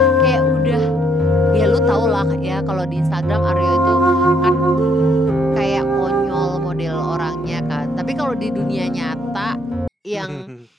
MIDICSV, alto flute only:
0, 0, Header, 1, 2, 480
1, 0, Start_track
1, 0, Tempo, 993377
1, 1068, Tempo, 1022147
1, 1545, Time_signature, 4, 2, 24, 8
1, 2508, Tempo, 1071429
1, 2988, Tempo, 1115242
1, 4507, End_track
2, 0, Start_track
2, 0, Title_t, "Alto flute"
2, 0, Program_c, 0, 73
2, 0, Note_on_c, 0, 72, 86
2, 346, Note_on_c, 0, 69, 66
2, 353, Note_off_c, 0, 72, 0
2, 468, Note_on_c, 0, 70, 67
2, 475, Note_off_c, 0, 69, 0
2, 1307, Note_off_c, 0, 70, 0
2, 1550, Note_on_c, 0, 65, 84
2, 2273, Note_on_c, 0, 69, 63
2, 2280, Note_off_c, 0, 65, 0
2, 2515, Note_on_c, 0, 67, 76
2, 2522, Note_off_c, 0, 69, 0
2, 3224, Note_off_c, 0, 67, 0
2, 3227, Note_on_c, 0, 65, 57
2, 3463, Note_off_c, 0, 65, 0
2, 3469, Note_on_c, 0, 58, 60
2, 4507, Note_off_c, 0, 58, 0
2, 4507, End_track
0, 0, End_of_file